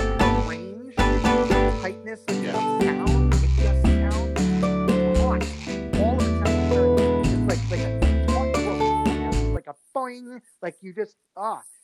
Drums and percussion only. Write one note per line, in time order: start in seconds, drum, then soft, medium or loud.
0.20 low bongo medium
0.20 high conga medium
0.20 long guiro medium
0.20 claves medium
0.20 maracas medium
0.99 low bongo medium
0.99 high conga medium
0.99 long guiro medium
0.99 claves medium
0.99 maracas loud
1.24 low bongo medium
1.24 high conga loud
1.24 long guiro medium
1.24 claves medium
1.24 maracas medium
1.50 low bongo medium
1.50 high conga medium
1.50 claves medium
1.50 maracas medium
2.28 high bongo medium
2.28 high conga soft
2.28 long guiro medium
2.28 claves medium
2.28 maracas medium
2.54 high bongo soft
2.54 high conga soft
2.54 maracas soft
2.80 high bongo medium
2.80 high conga medium
2.80 short guiro medium
2.80 maracas soft
3.07 low conga medium
3.07 short guiro medium
3.07 claves medium
3.07 maracas medium
3.32 high bongo medium
3.32 high conga soft
3.32 low conga medium
3.32 long guiro medium
3.32 maracas medium
3.58 high bongo soft
3.58 high conga soft
3.58 maracas soft
3.84 high bongo soft
3.84 low bongo medium
3.84 high conga medium
3.84 short guiro medium
3.84 claves medium
3.84 maracas soft
4.10 high bongo soft
4.10 short guiro medium
4.10 maracas medium
4.36 high bongo medium
4.36 high conga soft
4.36 long guiro medium
4.36 maracas medium
4.63 high bongo soft
4.63 high conga soft
4.63 maracas soft
4.88 high bongo medium
4.88 high conga medium
4.88 short guiro medium
4.88 claves medium
4.88 maracas soft
5.14 high conga soft
5.14 short guiro medium
5.14 maracas medium
5.40 high bongo medium
5.40 high conga soft
5.40 long guiro medium
5.40 claves medium
5.40 maracas medium
5.67 high bongo soft
5.67 high conga soft
5.67 maracas soft
5.93 high bongo soft
5.93 low bongo medium
5.93 high conga medium
5.93 short guiro medium
5.93 maracas soft
6.19 high bongo soft
6.19 high conga medium
6.19 short guiro medium
6.19 maracas medium
6.45 high bongo medium
6.45 long guiro medium
6.45 claves medium
6.45 maracas medium
6.72 high bongo soft
6.72 high conga soft
6.72 maracas soft
6.97 high bongo medium
6.97 high conga medium
6.97 short guiro medium
6.97 maracas soft
7.23 low conga medium
7.23 short guiro medium
7.23 claves medium
7.23 maracas medium
7.50 high bongo medium
7.50 high conga soft
7.50 long guiro medium
7.50 maracas medium
7.76 high bongo soft
7.76 high conga soft
7.76 maracas soft
8.02 high bongo soft
8.02 low bongo medium
8.02 high conga medium
8.02 short guiro medium
8.02 claves medium
8.02 maracas soft
8.28 high bongo soft
8.28 high conga medium
8.28 short guiro medium
8.28 maracas medium
8.54 high bongo medium
8.54 high conga soft
8.54 long guiro medium
8.54 maracas medium
8.80 high bongo soft
8.80 high conga soft
8.80 maracas soft
9.06 high bongo medium
9.06 high conga medium
9.06 short guiro medium
9.06 claves medium
9.06 maracas soft
9.32 high conga soft
9.32 short guiro medium
9.32 maracas medium